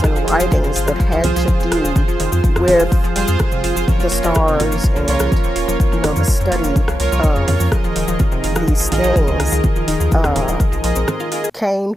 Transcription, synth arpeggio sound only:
X:1
M:4/4
L:1/16
Q:1/4=125
K:Fm
V:1 name="Synth arpeggio sound"
[F,F] [F,F] [F,F] [F,F] [Ff] [C,C] [Ff] [F,F] [F,F] [F,F] [F,F] [F,F] [F,F] [Cc] [Ff] [F,F] | [F,F] [F,F] [E,E] [F,F] [F,F] [Cc] [F,F] [F,F] [F,F] [F,F] [G,G] [Ff] [A,A] [C,C] [Ff] [F,F] | [F,F] [F,F] [F,F] [F,F] [Ff] [C,C] [Ff] [F,F] [F,F] [F,F] [F,F] [F,F] [F,F] [Cc] [Ff] [F,F] | [F,F] [F,F] [E,E] [F,F] [F,F] [Cc] [F,F] [F,F] [F,F] [F,F] [F,F] [F,F] [C,C] [A,A] [Ff] [F,F] |
[F,F] [F,F] [F,F] [F,F] [Ff] [C,C] [Ff] [F,F] [F,F] [F,F] [F,F] [F,F] [F,F] [Cc] [Ff] [F,F] | [F,F] [F,F] [E,E] [F,F] [F,F] [Cc] [F,F] [F,F] [F,F] [F,F] [F,F] [Cc] [Cc] [Ff] [Ff] [Aa] |]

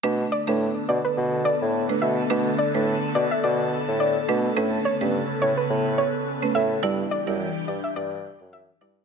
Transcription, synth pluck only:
X:1
M:4/4
L:1/16
Q:"Swing 16ths" 1/4=106
K:Bm
V:1 name="Synth pluck"
z2 d z3 d B z2 d z3 e z | z2 d z3 d e d3 z d3 z | z2 c z3 c B z2 c z3 e z | z2 d z3 d e d3 z e z d z |]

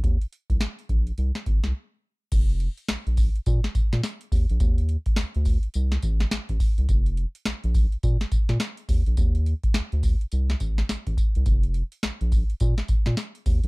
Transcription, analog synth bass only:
X:1
M:4/4
L:1/16
Q:"Swing 16ths" 1/4=105
K:Fmix
V:1 name="Analog synth bass" clef=bass
E,, z2 C,, z2 B,,,2 C,, z G,,, C,, z4 | F,,,3 z B,,, B,,,2 z B,, z B,, B,, z2 E,, B,,, | E,,3 z D,, D,,2 z C,,2 A,,,2 A,,, A,,, z C,, | F,,,3 z B,,, B,,,2 z B,, z B,, B,, z2 E,, B,,, |
E,,3 z D,, D,,2 z C,,2 A,,,2 A,,, A,,, z C,, | F,,,3 z B,,, B,,,2 z B,, z B,, B,, z2 E,, B,,, |]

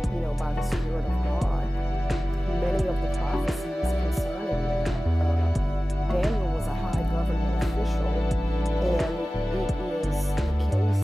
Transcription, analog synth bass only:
X:1
M:4/4
L:1/16
Q:"Swing 16ths" 1/4=87
K:Em
V:1 name="Analog synth bass" clef=bass
E,,,6 B,,,2 F,,,8- | F,,,4 z2 B,,,2 z2 E,,,3 E,,3 | G,,,6 D,,,2 A,,,8- | A,,,4 z2 D,,,2 z2 G,,,2 D,,2 G,,2 |]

